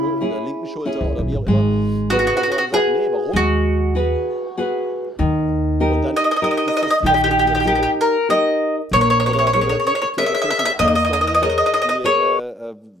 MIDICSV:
0, 0, Header, 1, 4, 480
1, 0, Start_track
1, 0, Key_signature, 5, "minor"
1, 0, Tempo, 623053
1, 1126, Time_signature, 3, 2, 24, 8
1, 9551, End_track
2, 0, Start_track
2, 0, Title_t, "Mandolin"
2, 0, Program_c, 0, 25
2, 0, Note_on_c, 0, 64, 55
2, 611, Note_off_c, 0, 64, 0
2, 1619, Note_on_c, 0, 66, 74
2, 1679, Note_off_c, 0, 66, 0
2, 1688, Note_on_c, 0, 66, 51
2, 1739, Note_off_c, 0, 66, 0
2, 1748, Note_on_c, 0, 66, 56
2, 1808, Note_off_c, 0, 66, 0
2, 1824, Note_on_c, 0, 66, 57
2, 1866, Note_off_c, 0, 66, 0
2, 1875, Note_on_c, 0, 66, 56
2, 1924, Note_off_c, 0, 66, 0
2, 1939, Note_on_c, 0, 66, 53
2, 1979, Note_off_c, 0, 66, 0
2, 1989, Note_on_c, 0, 66, 58
2, 2033, Note_off_c, 0, 66, 0
2, 2109, Note_on_c, 0, 68, 80
2, 2548, Note_off_c, 0, 68, 0
2, 2591, Note_on_c, 0, 66, 78
2, 3764, Note_off_c, 0, 66, 0
2, 4749, Note_on_c, 0, 75, 75
2, 4790, Note_off_c, 0, 75, 0
2, 4809, Note_on_c, 0, 75, 47
2, 4846, Note_off_c, 0, 75, 0
2, 4864, Note_on_c, 0, 75, 53
2, 4893, Note_off_c, 0, 75, 0
2, 4903, Note_on_c, 0, 75, 45
2, 4944, Note_off_c, 0, 75, 0
2, 4961, Note_on_c, 0, 75, 56
2, 5006, Note_off_c, 0, 75, 0
2, 5016, Note_on_c, 0, 75, 43
2, 5056, Note_off_c, 0, 75, 0
2, 5065, Note_on_c, 0, 75, 55
2, 5124, Note_off_c, 0, 75, 0
2, 5144, Note_on_c, 0, 75, 47
2, 5197, Note_off_c, 0, 75, 0
2, 5214, Note_on_c, 0, 75, 60
2, 5250, Note_off_c, 0, 75, 0
2, 5259, Note_on_c, 0, 75, 53
2, 5303, Note_off_c, 0, 75, 0
2, 5320, Note_on_c, 0, 75, 65
2, 5360, Note_off_c, 0, 75, 0
2, 5441, Note_on_c, 0, 67, 70
2, 5493, Note_off_c, 0, 67, 0
2, 5502, Note_on_c, 0, 67, 49
2, 5556, Note_off_c, 0, 67, 0
2, 5577, Note_on_c, 0, 67, 57
2, 5622, Note_off_c, 0, 67, 0
2, 5631, Note_on_c, 0, 67, 52
2, 5684, Note_off_c, 0, 67, 0
2, 5696, Note_on_c, 0, 67, 52
2, 5740, Note_off_c, 0, 67, 0
2, 5757, Note_on_c, 0, 67, 41
2, 5796, Note_off_c, 0, 67, 0
2, 5815, Note_on_c, 0, 67, 47
2, 5847, Note_off_c, 0, 67, 0
2, 5857, Note_on_c, 0, 67, 43
2, 5898, Note_off_c, 0, 67, 0
2, 5912, Note_on_c, 0, 67, 51
2, 5960, Note_off_c, 0, 67, 0
2, 5974, Note_on_c, 0, 67, 40
2, 6021, Note_off_c, 0, 67, 0
2, 6030, Note_on_c, 0, 67, 54
2, 6085, Note_off_c, 0, 67, 0
2, 6169, Note_on_c, 0, 70, 69
2, 6373, Note_off_c, 0, 70, 0
2, 6395, Note_on_c, 0, 75, 72
2, 6740, Note_off_c, 0, 75, 0
2, 6882, Note_on_c, 0, 73, 78
2, 6933, Note_off_c, 0, 73, 0
2, 6942, Note_on_c, 0, 73, 60
2, 7000, Note_off_c, 0, 73, 0
2, 7012, Note_on_c, 0, 73, 63
2, 7067, Note_off_c, 0, 73, 0
2, 7086, Note_on_c, 0, 73, 58
2, 7126, Note_off_c, 0, 73, 0
2, 7135, Note_on_c, 0, 73, 53
2, 7181, Note_off_c, 0, 73, 0
2, 7190, Note_on_c, 0, 73, 46
2, 7222, Note_off_c, 0, 73, 0
2, 7231, Note_on_c, 0, 73, 54
2, 7284, Note_off_c, 0, 73, 0
2, 7294, Note_on_c, 0, 73, 52
2, 7336, Note_off_c, 0, 73, 0
2, 7345, Note_on_c, 0, 73, 58
2, 7397, Note_off_c, 0, 73, 0
2, 7406, Note_on_c, 0, 73, 50
2, 7459, Note_off_c, 0, 73, 0
2, 7468, Note_on_c, 0, 73, 56
2, 7528, Note_off_c, 0, 73, 0
2, 7546, Note_on_c, 0, 73, 42
2, 7592, Note_off_c, 0, 73, 0
2, 7601, Note_on_c, 0, 73, 57
2, 7653, Note_off_c, 0, 73, 0
2, 7666, Note_on_c, 0, 73, 55
2, 7707, Note_off_c, 0, 73, 0
2, 7716, Note_on_c, 0, 73, 55
2, 7761, Note_off_c, 0, 73, 0
2, 7844, Note_on_c, 0, 76, 78
2, 7897, Note_off_c, 0, 76, 0
2, 7906, Note_on_c, 0, 76, 58
2, 7961, Note_off_c, 0, 76, 0
2, 7970, Note_on_c, 0, 76, 62
2, 8015, Note_off_c, 0, 76, 0
2, 8024, Note_on_c, 0, 76, 66
2, 8083, Note_off_c, 0, 76, 0
2, 8093, Note_on_c, 0, 76, 69
2, 8144, Note_off_c, 0, 76, 0
2, 8159, Note_on_c, 0, 76, 70
2, 8199, Note_off_c, 0, 76, 0
2, 8208, Note_on_c, 0, 76, 83
2, 8254, Note_off_c, 0, 76, 0
2, 8314, Note_on_c, 0, 75, 89
2, 8370, Note_off_c, 0, 75, 0
2, 8379, Note_on_c, 0, 75, 55
2, 8429, Note_off_c, 0, 75, 0
2, 8439, Note_on_c, 0, 75, 65
2, 8502, Note_off_c, 0, 75, 0
2, 8510, Note_on_c, 0, 75, 62
2, 8567, Note_off_c, 0, 75, 0
2, 8576, Note_on_c, 0, 75, 70
2, 8626, Note_off_c, 0, 75, 0
2, 8637, Note_on_c, 0, 75, 51
2, 8676, Note_off_c, 0, 75, 0
2, 8685, Note_on_c, 0, 75, 53
2, 8731, Note_off_c, 0, 75, 0
2, 8740, Note_on_c, 0, 75, 58
2, 8786, Note_off_c, 0, 75, 0
2, 8803, Note_on_c, 0, 75, 58
2, 8846, Note_off_c, 0, 75, 0
2, 8856, Note_on_c, 0, 75, 51
2, 8911, Note_off_c, 0, 75, 0
2, 8919, Note_on_c, 0, 75, 60
2, 8975, Note_off_c, 0, 75, 0
2, 8983, Note_on_c, 0, 75, 57
2, 9033, Note_off_c, 0, 75, 0
2, 9042, Note_on_c, 0, 75, 63
2, 9093, Note_off_c, 0, 75, 0
2, 9103, Note_on_c, 0, 75, 56
2, 9148, Note_off_c, 0, 75, 0
2, 9159, Note_on_c, 0, 75, 61
2, 9203, Note_off_c, 0, 75, 0
2, 9287, Note_on_c, 0, 73, 67
2, 9527, Note_off_c, 0, 73, 0
2, 9551, End_track
3, 0, Start_track
3, 0, Title_t, "Nylon-string guitar"
3, 0, Program_c, 1, 24
3, 0, Note_on_c, 1, 49, 55
3, 147, Note_off_c, 1, 49, 0
3, 159, Note_on_c, 1, 61, 38
3, 166, Note_on_c, 1, 68, 44
3, 171, Note_on_c, 1, 64, 32
3, 545, Note_off_c, 1, 61, 0
3, 550, Note_off_c, 1, 68, 0
3, 551, Note_off_c, 1, 64, 0
3, 658, Note_on_c, 1, 61, 43
3, 661, Note_on_c, 1, 64, 40
3, 671, Note_on_c, 1, 68, 45
3, 1039, Note_off_c, 1, 61, 0
3, 1040, Note_off_c, 1, 64, 0
3, 1047, Note_off_c, 1, 68, 0
3, 1139, Note_on_c, 1, 56, 58
3, 1600, Note_off_c, 1, 56, 0
3, 1627, Note_on_c, 1, 68, 38
3, 1630, Note_on_c, 1, 66, 44
3, 1636, Note_on_c, 1, 71, 50
3, 2003, Note_off_c, 1, 68, 0
3, 2006, Note_off_c, 1, 66, 0
3, 2007, Note_off_c, 1, 71, 0
3, 2098, Note_on_c, 1, 66, 46
3, 2104, Note_on_c, 1, 68, 40
3, 2106, Note_on_c, 1, 71, 49
3, 2478, Note_off_c, 1, 66, 0
3, 2482, Note_off_c, 1, 68, 0
3, 2482, Note_off_c, 1, 71, 0
3, 2567, Note_on_c, 1, 56, 61
3, 3031, Note_off_c, 1, 56, 0
3, 3044, Note_on_c, 1, 66, 49
3, 3049, Note_on_c, 1, 68, 41
3, 3054, Note_on_c, 1, 71, 49
3, 3425, Note_off_c, 1, 66, 0
3, 3428, Note_off_c, 1, 68, 0
3, 3431, Note_off_c, 1, 71, 0
3, 3525, Note_on_c, 1, 68, 46
3, 3528, Note_on_c, 1, 66, 43
3, 3534, Note_on_c, 1, 71, 53
3, 3904, Note_off_c, 1, 68, 0
3, 3906, Note_off_c, 1, 66, 0
3, 3910, Note_off_c, 1, 71, 0
3, 3996, Note_on_c, 1, 51, 57
3, 4457, Note_off_c, 1, 51, 0
3, 4470, Note_on_c, 1, 67, 47
3, 4473, Note_on_c, 1, 63, 47
3, 4476, Note_on_c, 1, 70, 54
3, 4851, Note_off_c, 1, 67, 0
3, 4853, Note_off_c, 1, 63, 0
3, 4853, Note_off_c, 1, 70, 0
3, 4946, Note_on_c, 1, 63, 50
3, 4946, Note_on_c, 1, 67, 47
3, 4948, Note_on_c, 1, 70, 51
3, 5328, Note_off_c, 1, 67, 0
3, 5328, Note_off_c, 1, 70, 0
3, 5330, Note_off_c, 1, 63, 0
3, 5423, Note_on_c, 1, 51, 54
3, 5891, Note_off_c, 1, 51, 0
3, 5894, Note_on_c, 1, 63, 45
3, 5897, Note_on_c, 1, 67, 41
3, 5902, Note_on_c, 1, 70, 43
3, 6285, Note_off_c, 1, 63, 0
3, 6288, Note_off_c, 1, 67, 0
3, 6288, Note_off_c, 1, 70, 0
3, 6385, Note_on_c, 1, 67, 38
3, 6391, Note_on_c, 1, 63, 44
3, 6395, Note_on_c, 1, 70, 52
3, 6774, Note_off_c, 1, 67, 0
3, 6778, Note_off_c, 1, 63, 0
3, 6779, Note_off_c, 1, 70, 0
3, 6884, Note_on_c, 1, 58, 58
3, 7348, Note_off_c, 1, 58, 0
3, 7356, Note_on_c, 1, 70, 39
3, 7356, Note_on_c, 1, 73, 49
3, 7360, Note_on_c, 1, 68, 45
3, 7741, Note_off_c, 1, 73, 0
3, 7743, Note_off_c, 1, 70, 0
3, 7744, Note_off_c, 1, 68, 0
3, 7840, Note_on_c, 1, 68, 44
3, 7843, Note_on_c, 1, 70, 41
3, 7846, Note_on_c, 1, 73, 50
3, 8225, Note_off_c, 1, 68, 0
3, 8226, Note_off_c, 1, 70, 0
3, 8228, Note_off_c, 1, 73, 0
3, 8320, Note_on_c, 1, 58, 57
3, 8785, Note_off_c, 1, 58, 0
3, 8797, Note_on_c, 1, 68, 46
3, 8798, Note_on_c, 1, 70, 44
3, 8803, Note_on_c, 1, 73, 47
3, 9181, Note_off_c, 1, 70, 0
3, 9182, Note_off_c, 1, 68, 0
3, 9182, Note_off_c, 1, 73, 0
3, 9276, Note_on_c, 1, 68, 53
3, 9277, Note_on_c, 1, 70, 39
3, 9282, Note_on_c, 1, 73, 52
3, 9551, Note_off_c, 1, 68, 0
3, 9551, Note_off_c, 1, 70, 0
3, 9551, Note_off_c, 1, 73, 0
3, 9551, End_track
4, 0, Start_track
4, 0, Title_t, "Upright bass"
4, 0, Program_c, 2, 32
4, 777, Note_on_c, 2, 37, 71
4, 896, Note_off_c, 2, 37, 0
4, 912, Note_on_c, 2, 35, 65
4, 1009, Note_off_c, 2, 35, 0
4, 1017, Note_on_c, 2, 32, 59
4, 1115, Note_off_c, 2, 32, 0
4, 1128, Note_on_c, 2, 32, 80
4, 1753, Note_off_c, 2, 32, 0
4, 2570, Note_on_c, 2, 39, 76
4, 3189, Note_off_c, 2, 39, 0
4, 4000, Note_on_c, 2, 39, 84
4, 4616, Note_off_c, 2, 39, 0
4, 5414, Note_on_c, 2, 34, 69
4, 6044, Note_off_c, 2, 34, 0
4, 6867, Note_on_c, 2, 34, 82
4, 7497, Note_off_c, 2, 34, 0
4, 8319, Note_on_c, 2, 40, 74
4, 8942, Note_off_c, 2, 40, 0
4, 9551, End_track
0, 0, End_of_file